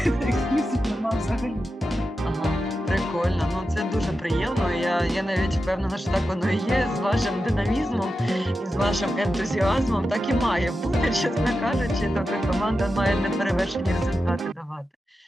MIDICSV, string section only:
0, 0, Header, 1, 2, 480
1, 0, Start_track
1, 0, Tempo, 530973
1, 287, Time_signature, 4, 2, 24, 8
1, 13129, End_track
2, 0, Start_track
2, 0, Title_t, "String section"
2, 0, Program_c, 0, 48
2, 196, Note_on_c, 0, 56, 73
2, 196, Note_on_c, 0, 58, 59
2, 198, Note_on_c, 0, 65, 63
2, 201, Note_on_c, 0, 66, 75
2, 273, Note_off_c, 0, 56, 0
2, 278, Note_off_c, 0, 65, 0
2, 283, Note_on_c, 0, 56, 98
2, 286, Note_on_c, 0, 60, 83
2, 287, Note_on_c, 0, 63, 88
2, 289, Note_on_c, 0, 65, 105
2, 361, Note_off_c, 0, 58, 0
2, 364, Note_off_c, 0, 66, 0
2, 511, Note_off_c, 0, 56, 0
2, 513, Note_off_c, 0, 60, 0
2, 513, Note_off_c, 0, 63, 0
2, 514, Note_off_c, 0, 65, 0
2, 1000, Note_on_c, 0, 56, 76
2, 1002, Note_on_c, 0, 60, 67
2, 1004, Note_on_c, 0, 63, 68
2, 1006, Note_on_c, 0, 65, 77
2, 1199, Note_off_c, 0, 56, 0
2, 1200, Note_off_c, 0, 60, 0
2, 1201, Note_off_c, 0, 63, 0
2, 1202, Note_off_c, 0, 65, 0
2, 1634, Note_on_c, 0, 56, 66
2, 1636, Note_on_c, 0, 60, 67
2, 1639, Note_on_c, 0, 63, 65
2, 1640, Note_on_c, 0, 65, 76
2, 1800, Note_off_c, 0, 56, 0
2, 1801, Note_off_c, 0, 60, 0
2, 1803, Note_off_c, 0, 63, 0
2, 1804, Note_off_c, 0, 65, 0
2, 2201, Note_on_c, 0, 55, 98
2, 2203, Note_on_c, 0, 62, 93
2, 2204, Note_on_c, 0, 63, 92
2, 2207, Note_on_c, 0, 65, 105
2, 2399, Note_off_c, 0, 55, 0
2, 2400, Note_off_c, 0, 62, 0
2, 2401, Note_off_c, 0, 63, 0
2, 2402, Note_off_c, 0, 65, 0
2, 2595, Note_on_c, 0, 55, 70
2, 2598, Note_on_c, 0, 62, 69
2, 2598, Note_on_c, 0, 63, 70
2, 2600, Note_on_c, 0, 65, 86
2, 2671, Note_off_c, 0, 55, 0
2, 2673, Note_off_c, 0, 62, 0
2, 2675, Note_off_c, 0, 63, 0
2, 2678, Note_off_c, 0, 65, 0
2, 2682, Note_on_c, 0, 55, 76
2, 2684, Note_on_c, 0, 62, 64
2, 2686, Note_on_c, 0, 63, 66
2, 2689, Note_on_c, 0, 65, 82
2, 2880, Note_off_c, 0, 55, 0
2, 2881, Note_off_c, 0, 62, 0
2, 2882, Note_off_c, 0, 63, 0
2, 2883, Note_off_c, 0, 65, 0
2, 3076, Note_on_c, 0, 55, 73
2, 3077, Note_on_c, 0, 62, 62
2, 3079, Note_on_c, 0, 63, 65
2, 3080, Note_on_c, 0, 65, 77
2, 3241, Note_off_c, 0, 55, 0
2, 3242, Note_off_c, 0, 62, 0
2, 3243, Note_off_c, 0, 63, 0
2, 3243, Note_off_c, 0, 65, 0
2, 3406, Note_on_c, 0, 55, 76
2, 3407, Note_on_c, 0, 62, 72
2, 3409, Note_on_c, 0, 63, 70
2, 3412, Note_on_c, 0, 65, 77
2, 3602, Note_off_c, 0, 55, 0
2, 3602, Note_off_c, 0, 62, 0
2, 3603, Note_off_c, 0, 63, 0
2, 3605, Note_off_c, 0, 65, 0
2, 4127, Note_on_c, 0, 56, 96
2, 4129, Note_on_c, 0, 60, 87
2, 4130, Note_on_c, 0, 63, 89
2, 4134, Note_on_c, 0, 65, 98
2, 4353, Note_off_c, 0, 56, 0
2, 4354, Note_off_c, 0, 60, 0
2, 4355, Note_off_c, 0, 63, 0
2, 4356, Note_off_c, 0, 65, 0
2, 4848, Note_on_c, 0, 56, 76
2, 4849, Note_on_c, 0, 60, 67
2, 4850, Note_on_c, 0, 63, 64
2, 4852, Note_on_c, 0, 65, 83
2, 5043, Note_off_c, 0, 56, 0
2, 5043, Note_off_c, 0, 60, 0
2, 5044, Note_off_c, 0, 63, 0
2, 5045, Note_off_c, 0, 65, 0
2, 5475, Note_on_c, 0, 56, 65
2, 5476, Note_on_c, 0, 60, 66
2, 5477, Note_on_c, 0, 63, 65
2, 5480, Note_on_c, 0, 65, 79
2, 5641, Note_off_c, 0, 56, 0
2, 5641, Note_off_c, 0, 60, 0
2, 5642, Note_off_c, 0, 63, 0
2, 5643, Note_off_c, 0, 65, 0
2, 6049, Note_on_c, 0, 56, 103
2, 6051, Note_on_c, 0, 65, 85
2, 6052, Note_on_c, 0, 58, 94
2, 6055, Note_on_c, 0, 66, 108
2, 6243, Note_off_c, 0, 56, 0
2, 6244, Note_off_c, 0, 65, 0
2, 6245, Note_off_c, 0, 58, 0
2, 6246, Note_off_c, 0, 66, 0
2, 6433, Note_on_c, 0, 56, 76
2, 6436, Note_on_c, 0, 58, 70
2, 6438, Note_on_c, 0, 65, 65
2, 6440, Note_on_c, 0, 66, 84
2, 6515, Note_off_c, 0, 56, 0
2, 6515, Note_off_c, 0, 58, 0
2, 6519, Note_off_c, 0, 65, 0
2, 6520, Note_off_c, 0, 66, 0
2, 6525, Note_on_c, 0, 56, 71
2, 6526, Note_on_c, 0, 58, 68
2, 6530, Note_on_c, 0, 65, 66
2, 6531, Note_on_c, 0, 66, 76
2, 6722, Note_off_c, 0, 56, 0
2, 6722, Note_off_c, 0, 58, 0
2, 6724, Note_off_c, 0, 65, 0
2, 6724, Note_off_c, 0, 66, 0
2, 6917, Note_on_c, 0, 56, 72
2, 6919, Note_on_c, 0, 58, 67
2, 6921, Note_on_c, 0, 65, 65
2, 6924, Note_on_c, 0, 66, 78
2, 7082, Note_off_c, 0, 56, 0
2, 7083, Note_off_c, 0, 58, 0
2, 7084, Note_off_c, 0, 65, 0
2, 7085, Note_off_c, 0, 66, 0
2, 7249, Note_on_c, 0, 56, 78
2, 7250, Note_on_c, 0, 58, 67
2, 7251, Note_on_c, 0, 65, 64
2, 7252, Note_on_c, 0, 66, 83
2, 7443, Note_off_c, 0, 56, 0
2, 7444, Note_off_c, 0, 58, 0
2, 7444, Note_off_c, 0, 65, 0
2, 7445, Note_off_c, 0, 66, 0
2, 7964, Note_on_c, 0, 56, 93
2, 7965, Note_on_c, 0, 60, 88
2, 7968, Note_on_c, 0, 63, 87
2, 7970, Note_on_c, 0, 65, 101
2, 8192, Note_off_c, 0, 56, 0
2, 8192, Note_off_c, 0, 60, 0
2, 8193, Note_off_c, 0, 63, 0
2, 8194, Note_off_c, 0, 65, 0
2, 8686, Note_on_c, 0, 56, 78
2, 8689, Note_on_c, 0, 60, 70
2, 8689, Note_on_c, 0, 63, 67
2, 8692, Note_on_c, 0, 65, 81
2, 8882, Note_off_c, 0, 56, 0
2, 8883, Note_off_c, 0, 60, 0
2, 8883, Note_off_c, 0, 63, 0
2, 8885, Note_off_c, 0, 65, 0
2, 9316, Note_on_c, 0, 56, 74
2, 9319, Note_on_c, 0, 60, 67
2, 9319, Note_on_c, 0, 63, 70
2, 9322, Note_on_c, 0, 65, 84
2, 9481, Note_off_c, 0, 56, 0
2, 9483, Note_off_c, 0, 60, 0
2, 9483, Note_off_c, 0, 63, 0
2, 9484, Note_off_c, 0, 65, 0
2, 9888, Note_on_c, 0, 55, 102
2, 9889, Note_on_c, 0, 62, 91
2, 9890, Note_on_c, 0, 63, 88
2, 9892, Note_on_c, 0, 65, 111
2, 10083, Note_off_c, 0, 55, 0
2, 10083, Note_off_c, 0, 62, 0
2, 10084, Note_off_c, 0, 63, 0
2, 10085, Note_off_c, 0, 65, 0
2, 10276, Note_on_c, 0, 55, 74
2, 10279, Note_on_c, 0, 62, 68
2, 10280, Note_on_c, 0, 63, 75
2, 10282, Note_on_c, 0, 65, 82
2, 10354, Note_off_c, 0, 55, 0
2, 10355, Note_off_c, 0, 62, 0
2, 10358, Note_off_c, 0, 63, 0
2, 10360, Note_off_c, 0, 65, 0
2, 10365, Note_on_c, 0, 55, 76
2, 10366, Note_on_c, 0, 62, 70
2, 10369, Note_on_c, 0, 63, 67
2, 10371, Note_on_c, 0, 65, 88
2, 10561, Note_off_c, 0, 55, 0
2, 10562, Note_off_c, 0, 62, 0
2, 10563, Note_off_c, 0, 63, 0
2, 10564, Note_off_c, 0, 65, 0
2, 10755, Note_on_c, 0, 55, 78
2, 10756, Note_on_c, 0, 62, 69
2, 10758, Note_on_c, 0, 63, 71
2, 10761, Note_on_c, 0, 65, 82
2, 10921, Note_off_c, 0, 55, 0
2, 10921, Note_off_c, 0, 62, 0
2, 10922, Note_off_c, 0, 63, 0
2, 10924, Note_off_c, 0, 65, 0
2, 11087, Note_on_c, 0, 55, 83
2, 11087, Note_on_c, 0, 62, 68
2, 11089, Note_on_c, 0, 63, 74
2, 11092, Note_on_c, 0, 65, 79
2, 11282, Note_off_c, 0, 55, 0
2, 11282, Note_off_c, 0, 62, 0
2, 11283, Note_off_c, 0, 63, 0
2, 11285, Note_off_c, 0, 65, 0
2, 11803, Note_on_c, 0, 56, 97
2, 11805, Note_on_c, 0, 60, 93
2, 11805, Note_on_c, 0, 63, 98
2, 11808, Note_on_c, 0, 65, 107
2, 12031, Note_off_c, 0, 56, 0
2, 12032, Note_off_c, 0, 60, 0
2, 12032, Note_off_c, 0, 63, 0
2, 12033, Note_off_c, 0, 65, 0
2, 12523, Note_on_c, 0, 56, 71
2, 12525, Note_on_c, 0, 60, 68
2, 12526, Note_on_c, 0, 63, 68
2, 12527, Note_on_c, 0, 65, 84
2, 12721, Note_off_c, 0, 56, 0
2, 12721, Note_off_c, 0, 60, 0
2, 12722, Note_off_c, 0, 63, 0
2, 12722, Note_off_c, 0, 65, 0
2, 13129, End_track
0, 0, End_of_file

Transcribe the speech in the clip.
екскюзів нема взагалі. Ага, прикольно. Ну це дуже приємно. Я я навіть впевнена, що так воно і є з вашим динамізмом і з вашим ентузіазмом. Так і має бути, чесно кажучи. Тобто команда має неперевершені результати давати.